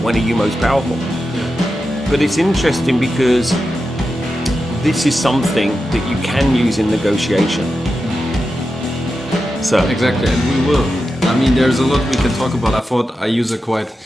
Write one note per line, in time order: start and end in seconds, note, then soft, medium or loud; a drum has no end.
0.00 0.12 E1 medium
0.00 0.11 E2 medium
0.00 0.12 E2 medium
0.00 0.11 B2 medium
0.00 0.13 B2 loud
0.00 0.13 E3 loud
0.12 0.35 E1 medium
0.12 0.34 E2 medium
0.12 0.35 B2 medium
0.12 0.39 E3 medium
0.12 kick medium
0.12 open hi-hat medium
0.36 0.60 E1 medium
0.36 0.59 E2 medium
0.36 0.59 B2 medium
0.36 0.60 E3 medium
0.36 open hi-hat soft
0.60 0.84 E1 medium
0.60 0.83 E2 medium
0.60 0.83 B2 medium
0.60 1.11 E3 loud
0.60 kick loud
0.60 open hi-hat medium
0.85 1.08 E1 medium
0.85 1.07 E2 medium
0.85 1.07 B2 medium
0.85 open hi-hat soft
0.99 snare soft
1.09 1.33 E1 medium
1.09 1.32 E2 medium
1.09 1.32 B2 medium
1.09 1.34 E3 medium
1.09 open hi-hat medium
1.34 1.56 E2 medium
1.34 1.56 B2 medium
1.34 1.58 E3 medium
1.34 open hi-hat soft
1.57 1.81 D2 medium
1.57 1.81 D3 medium
1.57 1.81 A3 medium
1.57 1.82 D4 loud
1.57 snare loud
1.57 open hi-hat medium
1.81 2.08 D2 medium
1.81 2.04 D3 medium
1.81 2.04 A3 medium
1.81 open hi-hat medium
2.06 2.30 G1 medium
2.06 2.29 G2 medium
2.06 2.29 D3 medium
2.06 2.30 G3 loud
2.06 kick medium
2.06 open hi-hat medium
2.30 2.54 D2 medium
2.30 2.52 G2 medium
2.30 2.53 D3 medium
2.30 2.55 G3 loud
2.30 open hi-hat medium
2.54 2.78 E1 medium
2.54 2.78 E2 medium
2.54 2.78 B2 medium
2.54 2.78 E3 medium
2.54 kick loud
2.54 open hi-hat medium
2.77 3.03 E1 medium
2.77 3.01 E2 medium
2.77 3.01 B2 medium
2.77 open hi-hat soft
3.03 3.26 B1 medium
3.03 3.25 E2 medium
3.03 3.26 B2 medium
3.03 3.26 E3 medium
3.03 open hi-hat medium
3.27 3.51 E1 medium
3.27 3.49 E2 medium
3.27 3.49 B2 medium
3.27 3.51 E3 medium
3.27 open hi-hat medium
3.50 3.75 E1 medium
3.50 3.73 E2 medium
3.50 3.73 B2 medium
3.50 3.75 E3 loud
3.50 snare loud
3.50 open hi-hat medium
3.74 3.98 E1 medium
3.74 3.97 E2 medium
3.74 3.97 B2 medium
3.74 open hi-hat medium
3.99 4.23 E1 medium
3.99 4.20 E2 medium
3.99 4.21 B2 medium
3.99 4.23 E3 medium
3.99 kick medium
3.99 open hi-hat medium
4.21 4.46 E1 medium
4.21 4.44 E2 medium
4.21 4.45 B2 medium
4.21 4.46 E3 medium
4.21 open hi-hat soft
4.46 4.71 E1 medium
4.46 4.69 E2 medium
4.46 4.69 B2 medium
4.46 4.96 E3 loud
4.46 kick loud
4.46 open hi-hat medium
4.70 4.96 E1 medium
4.70 4.93 E2 medium
4.70 4.93 B2 medium
4.70 open hi-hat soft
4.84 snare soft
4.95 5.19 E1 medium
4.95 5.17 E2 medium
4.95 5.18 B2 medium
4.95 5.20 E3 medium
4.95 open hi-hat medium
5.19 5.43 C#2 medium
5.19 5.41 E2 medium
5.19 5.42 B2 medium
5.19 5.43 E3 medium
5.19 open hi-hat soft
5.42 5.67 D2 loud
5.42 5.67 D3 medium
5.42 5.67 A3 loud
5.42 5.68 D4 loud
5.42 snare medium
5.42 open hi-hat medium
5.68 5.92 F2 medium
5.68 5.90 D3 medium
5.68 5.91 A3 medium
5.68 open hi-hat soft
5.92 6.16 F#1 medium
5.92 6.15 F#2 loud
5.92 6.16 C#3 loud
5.92 6.16 F#3 loud
5.92 kick medium
5.92 open hi-hat medium
6.16 6.40 F#1 medium
6.16 6.39 F#2 medium
6.16 6.39 C#3 medium
6.16 6.40 F#3 medium
6.16 open hi-hat soft
6.40 6.64 E1 loud
6.40 6.64 E2 medium
6.40 6.64 B2 loud
6.40 6.64 E3 medium
6.40 kick loud
6.40 open hi-hat medium
6.65 6.88 E1 medium
6.65 6.87 E2 medium
6.65 6.87 B2 medium
6.65 open hi-hat medium
6.89 7.13 B1 medium
6.89 7.12 E2 medium
6.89 7.12 B2 medium
6.89 7.13 E3 medium
6.89 open hi-hat medium
7.13 7.37 E1 medium
7.13 7.36 E2 medium
7.13 7.36 B2 medium
7.13 7.38 E3 medium
7.13 open hi-hat medium
7.37 7.61 E1 medium
7.37 7.60 E2 medium
7.37 7.61 B2 medium
7.37 7.61 E3 loud
7.37 snare medium
7.37 open hi-hat medium
7.62 7.85 E1 medium
7.62 7.84 E2 medium
7.62 7.84 B2 medium
7.62 open hi-hat medium
7.86 8.09 E1 medium
7.86 8.08 E2 medium
7.86 8.08 B2 medium
7.86 8.11 E3 loud
7.86 kick medium
7.86 open hi-hat medium
8.09 8.33 E1 loud
8.09 8.33 E2 medium
8.09 8.34 B2 medium
8.09 8.34 E3 medium
8.09 open hi-hat soft
8.34 8.56 E1 loud
8.34 8.56 E2 medium
8.34 8.56 B2 medium
8.34 8.83 E3 medium
8.34 kick loud
8.34 open hi-hat medium
8.57 8.81 E1 medium
8.57 8.80 E2 medium
8.57 8.80 B2 medium
8.57 open hi-hat soft
8.81 9.05 E1 medium
8.81 9.04 E2 medium
8.81 9.04 B2 medium
8.81 9.08 E3 loud
8.81 open hi-hat medium
9.05 9.28 C2 medium
9.05 9.28 E2 medium
9.05 9.28 B2 medium
9.05 9.30 E3 medium
9.05 open hi-hat soft
9.29 9.53 D2 medium
9.29 9.53 D3 loud
9.29 9.53 A3 loud
9.29 9.54 D4 loud
9.29 snare loud
9.29 open hi-hat medium
9.54 9.77 D2 medium
9.54 9.77 D3 medium
9.54 9.77 A3 medium
9.54 open hi-hat medium
9.79 10.02 G1 medium
9.79 10.02 G2 loud
9.79 10.02 D3 loud
9.79 10.02 G3 loud
9.79 kick medium
9.79 snare medium
10.02 10.26 G1 loud
10.02 10.25 G2 medium
10.02 10.25 D3 medium
10.02 mid tom medium
10.07 10.27 G3 medium
10.15 floor tom medium
10.26 10.71 E1 medium
10.26 10.74 E2 loud
10.26 10.74 B2 loud
10.26 10.75 E3 loud
10.26 kick loud
10.26 crash loud
10.74 10.97 F#1 medium
10.74 10.98 F#2 medium
10.74 10.98 C#3 loud
10.74 10.99 F#3 loud
10.74 kick loud
10.74 open hi-hat medium
10.98 11.21 E1 medium
10.98 11.18 E2 medium
10.98 11.18 B2 medium
11.21 11.45 A1 loud
11.21 11.46 A2 medium
11.21 11.46 E3 loud
11.21 11.46 A3 loud
11.21 snare loud
11.21 open hi-hat medium
11.46 11.91 E1 medium
11.46 11.93 E2 loud
11.46 11.94 B2 loud
11.46 11.94 E3 loud
11.46 kick loud
11.59 snare soft
11.71 open hi-hat medium
11.94 12.17 D2 loud
11.94 12.18 D3 medium
11.94 12.18 A3 loud
11.94 12.19 D4 medium
11.94 kick loud
12.18 12.40 G1 loud
12.18 12.41 G2 medium
12.18 12.42 D3 loud
12.18 12.42 G3 loud
12.18 kick loud
12.18 open hi-hat medium
12.42 12.65 E1 medium
12.42 12.61 E2 medium
12.42 12.62 B2 medium
12.66 12.79 E1 medium
12.66 12.79 E2 medium
12.66 12.79 B2 loud
12.66 12.79 E3 loud
12.66 kick loud
12.66 open hi-hat medium